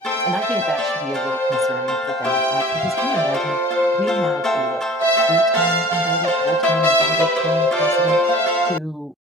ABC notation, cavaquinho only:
X:1
M:3/4
L:1/8
Q:"Swing" 1/4=164
K:C
V:1 name="Cavaquinho"
[Aceg]2 [Aceg] [ceg] [Aceg]2 | [Acfg]2 [Acfg]2 [Acfg] [cfg] | [EGce]2 [EGce]2 [EGce] [Gce] | [FAcf]2 [FAcf]2 [FAcf]2 |
[Aceg]2 [Aceg] [ceg] [Aceg] [ceg] | [Acfg]2 [Acfg]2 [Acfg] [cfg] | [EGce]2 [EGce] [Gce] [EGce]2 | [FAcf]2 [FAcf] [Acf] [FAcf] [Acf] |]